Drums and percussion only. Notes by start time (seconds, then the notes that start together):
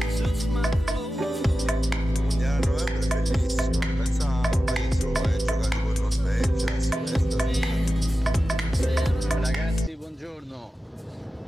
0.01 finger snap
0.17 shaker
0.25 kick
0.40 shaker
0.64 low woodblock, shaker
0.73 kick
0.88 low woodblock, shaker
1.44 kick
1.59 shaker
1.69 open hi-hat, low woodblock
1.83 shaker
1.92 finger snap
2.16 open hi-hat
2.31 shaker
2.63 kick, open hi-hat
2.78 shaker
2.87 finger snap
3.02 shaker
3.11 open hi-hat, low woodblock
3.26 shaker
3.34 kick
3.50 shaker
3.59 open hi-hat, low woodblock
3.74 shaker
3.82 finger snap
4.06 open hi-hat
4.21 shaker
4.44 low woodblock, shaker
4.53 kick, open hi-hat
4.68 low woodblock, shaker
4.76 finger snap
4.92 kick, shaker
5.01 open hi-hat
5.16 low woodblock, shaker
5.24 kick
5.40 shaker
5.48 open hi-hat, low woodblock
5.64 shaker
5.72 finger snap
5.96 open hi-hat
6.12 shaker
6.44 kick, open hi-hat
6.60 shaker
6.68 finger snap
6.83 shaker
6.92 open hi-hat, low woodblock
7.07 shaker
7.15 kick
7.31 shaker
7.40 open hi-hat, low woodblock
7.54 shaker
7.63 finger snap
7.88 open hi-hat
8.02 shaker
8.26 low woodblock, shaker
8.34 kick, open hi-hat
8.50 low woodblock, shaker
8.59 finger snap
8.73 kick, shaker
8.83 open hi-hat
8.97 low woodblock, shaker
9.06 kick
9.21 shaker
9.31 open hi-hat, low woodblock
9.45 shaker
9.54 finger snap
9.78 open hi-hat